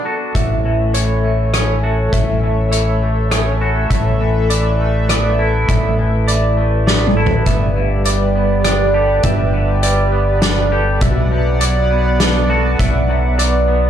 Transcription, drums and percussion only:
0.35 kick, closed hi-hat
0.94 closed hi-hat
1.54 cross-stick, closed hi-hat
2.13 kick, closed hi-hat
2.72 closed hi-hat
3.31 cross-stick, closed hi-hat
3.91 kick, closed hi-hat
4.50 closed hi-hat
5.09 cross-stick, closed hi-hat
5.69 kick, closed hi-hat
6.28 closed hi-hat
6.87 snare
7.07 mid tom
7.26 floor tom
7.46 kick, closed hi-hat
8.05 closed hi-hat
8.65 cross-stick, closed hi-hat
9.23 kick, closed hi-hat
9.83 closed hi-hat
10.42 snare, closed hi-hat
11.01 kick, closed hi-hat
11.61 closed hi-hat
12.20 snare, closed hi-hat
12.79 kick, closed hi-hat
13.39 closed hi-hat

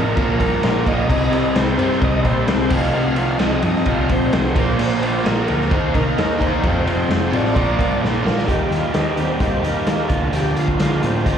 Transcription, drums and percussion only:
0.17 kick, ride
0.40 kick, ride
0.63 snare, ride
0.86 kick, ride
1.10 kick, crash
1.33 ride
1.55 snare, ride
1.79 ride
1.92 snare
2.02 kick, ride
2.25 kick, ride
2.48 snare, ride
2.70 kick, crash
3.16 ride
3.39 snare, ride
3.62 ride
3.75 snare
3.86 kick, ride
4.09 kick, ride
4.33 snare, ride
4.56 kick, ride
4.79 crash
5.03 ride
5.26 snare, ride
5.48 ride
5.61 snare
5.71 kick, ride
5.94 kick, ride
6.18 snare, ride
6.41 kick, ride
6.64 kick, ride
6.87 ride
7.11 snare, ride
7.33 ride
7.46 snare
7.56 kick, ride
7.79 kick, ride
8.04 snare
8.27 snare
8.38 snare
8.48 kick, closed hi-hat
8.72 snare, closed hi-hat
8.94 snare, closed hi-hat
9.17 closed hi-hat
9.40 kick, closed hi-hat
9.64 closed hi-hat
9.87 snare, closed hi-hat
10.09 kick, closed hi-hat
10.33 closed hi-hat
10.57 closed hi-hat
10.68 kick
10.80 snare, closed hi-hat
11.03 closed hi-hat
11.26 kick, closed hi-hat

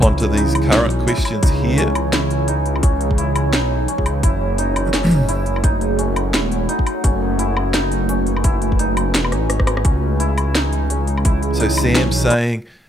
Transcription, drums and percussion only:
0.02 kick, closed hi-hat
0.20 closed hi-hat
0.37 closed hi-hat
0.55 closed hi-hat, low woodblock
0.73 snare, closed hi-hat
0.90 closed hi-hat
1.08 closed hi-hat
1.18 kick
1.25 closed hi-hat, low woodblock
1.43 kick, closed hi-hat
1.78 closed hi-hat
1.95 closed hi-hat, low woodblock
2.13 snare, closed hi-hat
2.30 closed hi-hat
2.48 closed hi-hat
2.66 closed hi-hat
2.76 low woodblock
2.83 kick, closed hi-hat
3.01 closed hi-hat
3.11 kick
3.18 closed hi-hat
3.36 closed hi-hat, low woodblock
3.53 snare, closed hi-hat
3.88 closed hi-hat
3.98 kick
4.06 closed hi-hat, low woodblock
4.23 kick, closed hi-hat
4.58 closed hi-hat
4.76 closed hi-hat, low woodblock
4.94 snare, closed hi-hat
5.11 closed hi-hat
5.29 closed hi-hat
5.46 closed hi-hat
5.56 low woodblock
5.64 kick, closed hi-hat
5.81 closed hi-hat
5.99 closed hi-hat
6.16 closed hi-hat, low woodblock
6.34 snare, closed hi-hat
6.52 closed hi-hat
6.69 closed hi-hat
6.79 kick
6.87 closed hi-hat, low woodblock
7.04 kick, closed hi-hat
7.39 closed hi-hat
7.57 low woodblock
7.74 snare, closed hi-hat
7.92 closed hi-hat
8.09 closed hi-hat
8.27 closed hi-hat
8.37 low woodblock
8.44 kick, closed hi-hat
8.62 closed hi-hat
8.72 kick
8.79 closed hi-hat
8.97 closed hi-hat, low woodblock
9.14 snare, closed hi-hat
9.25 low woodblock
9.32 cross-stick, closed hi-hat
9.50 cross-stick, closed hi-hat
9.60 kick, cross-stick
9.67 cross-stick, closed hi-hat, low woodblock
9.77 cross-stick
9.85 kick, closed hi-hat
10.20 closed hi-hat
10.38 closed hi-hat, low woodblock
10.55 snare, closed hi-hat
10.73 closed hi-hat
10.90 closed hi-hat
11.07 closed hi-hat
11.18 low woodblock
11.25 kick, closed hi-hat
11.43 closed hi-hat
11.60 closed hi-hat
11.78 closed hi-hat, low woodblock
11.95 snare, closed hi-hat
12.13 closed hi-hat
12.30 closed hi-hat

